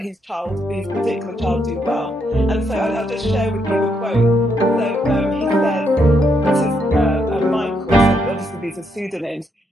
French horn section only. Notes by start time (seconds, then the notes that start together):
0.48 G3
0.83 F3
0.94 G3
1.29 A3
1.38 A#3
1.76 C4
1.88 D4
2.22 A#3
2.34 A3
2.77 G3
3.24 A3
3.67 G3
4.13 A#3
4.48 A3
4.60 A#3
4.95 C4
5.05 D4
5.40 D#4
5.52 D4
5.88 C4
5.98 A#3
6.20 D4
6.45 C4
6.80 A#3
6.92 A3
7.30 G3
7.41 F#3
7.93 G3